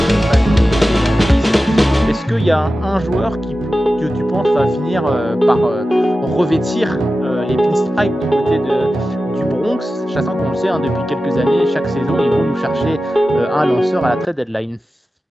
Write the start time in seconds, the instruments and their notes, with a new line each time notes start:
Already playing: analog synth pad E3 C#4 G#4 C#5
0.08 detuned saw bass A1, picked electric bass G#3, ride
0.21 ride, low conga
0.32 detuned saw bass A1, picked electric bass A3, analog synth pad A5, kick, ride
0.46 picked electric bass G#3, high conga
0.57 kick, ride
0.71 snare, low conga
0.82 snare, ride
0.94 picked electric bass E4, snare
1.05 ride, high conga
1.18 snare, low conga
1.30 picked electric bass C#4, kick, ride
1.43 picked electric bass A3, snare
1.53 detuned saw bass C#2, snare, ride
1.67 detuned saw bass C#2, picked electric bass A3, high conga
1.78 detuned saw bass C#2, snare, ride
1.92 picked electric bass D#4, snare
2.02 detuned saw bass E1, picked electric bass A3
2.27 analog synth pad F#3 B3 D#4 G#4 B4, sub drop
2.40 high conga
2.65 low conga
3.00 high conga
3.12 low conga
3.61 high conga
3.73 fm electric piano G#4
3.86 fm electric piano G#4
4.10 low conga
4.34 high conga
4.45 fm electric piano G#4
4.58 fm electric piano G#4, low conga
4.93 high conga
5.07 low conga
5.41 fm electric piano G#4
5.55 fm electric piano G#4, high conga
5.91 fm electric piano F#4
6.04 fm electric piano F#4
6.14 analog synth pad C#5
6.27 high conga
6.52 low conga
6.87 high conga
7.01 low conga
7.49 high conga
7.58 fm electric piano G#4
7.73 fm electric piano G#4
7.98 low conga
8.22 high conga
8.32 fm electric piano G#4
8.45 fm electric piano G#4, low conga
8.70 fm electric piano G#4
8.80 fm electric piano G#4, high conga
8.95 low conga
9.42 high conga
10.00 analog synth pad A#3 C#4 A#4
10.15 high conga
10.39 low conga
10.74 high conga
10.87 low conga
11.36 high conga
11.47 fm electric piano G#4
11.60 fm electric piano G#4
11.84 low conga
12.08 high conga
12.19 fm electric piano G#4
12.31 fm electric piano G#4, low conga
12.67 high conga
12.81 low conga
13.16 fm electric piano G#4
13.29 fm electric piano G#4, high conga
13.64 fm electric piano F#4
13.78 fm electric piano F#4
13.87 analog synth pad E3 A3 C#4 G#4
14.01 high conga